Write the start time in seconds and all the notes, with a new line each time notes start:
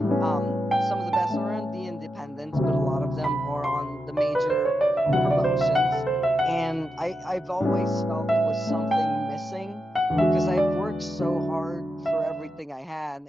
Already playing: G4
0.00 A2 G3
0.07 B3 C#4
0.71 G5
1.13 A5
1.30 A3 C#4
2.53 D2 C3
2.60 F#3
2.64 E4
3.24 B5
3.64 C6
4.17 D5
4.35 B4
4.50 C5
4.65 C#5
4.81 D5
4.97 E5
5.06 D2 C3
5.13 F#3 E4 F#5
5.31 D5
5.44 C5
5.61 E5
5.75 F#5
5.92 A4
6.07 C5
6.23 E5
6.39 F#5
7.60 A2 G3 B3
7.66 C#4
8.29 E5
8.67 A3 C#4
8.91 G5
9.95 F#5
10.10 E2 D3
10.17 G#3 E5
10.21 F#4
10.58 D5
11.19 D3 F#3 E4
12.06 E5